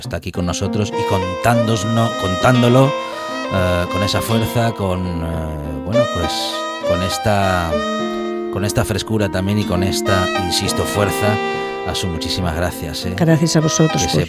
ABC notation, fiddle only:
X:1
M:12/8
L:1/16
Q:3/8=68
K:Cmix
V:1 name="Fiddle"
z6 B2 c2 _e8- e c2 e2 c- | c2 c2 z12 _e2 g2 e2 e2 | g2 _e2 e4 z12 e2 g2 | _e2 G8 z8 z2 e2 g2 |]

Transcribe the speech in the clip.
Está aquí con nosotros y contándonos, contándolo eh, con esa fuerza, con, eh, bueno, pues con esta, con esta frescura también y con esta, insisto, fuerza. Asun, muchísimas gracias. ¿eh? Gracias a vosotros Que por